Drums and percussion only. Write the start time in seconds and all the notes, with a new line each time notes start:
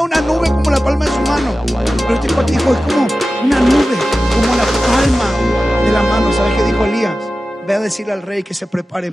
0.15 kick, snare, closed hi-hat
0.46 closed hi-hat
0.65 closed hi-hat
0.76 kick, closed hi-hat
1.07 snare, closed hi-hat
1.26 closed hi-hat
1.37 kick, snare
1.68 closed hi-hat
1.87 snare, closed hi-hat
1.99 kick, closed hi-hat
2.29 snare, closed hi-hat
2.48 closed hi-hat
2.60 kick, snare, closed hi-hat
2.90 snare, closed hi-hat
3.09 closed hi-hat
3.21 kick, snare, closed hi-hat
3.52 snare, closed hi-hat
3.57 snare
3.62 snare
3.66 snare
3.71 snare, closed hi-hat
3.74 snare
3.76 snare
3.79 snare
3.82 kick, snare
4.01 snare
4.13 snare, closed hi-hat
4.32 snare, closed hi-hat
4.43 kick, snare, closed hi-hat
4.53 snare
4.62 snare
4.68 snare
4.74 snare, closed hi-hat
4.84 snare
4.93 snare, closed hi-hat
4.99 snare
5.03 kick, snare, crash
5.08 snare
5.14 snare
5.20 snare
5.25 snare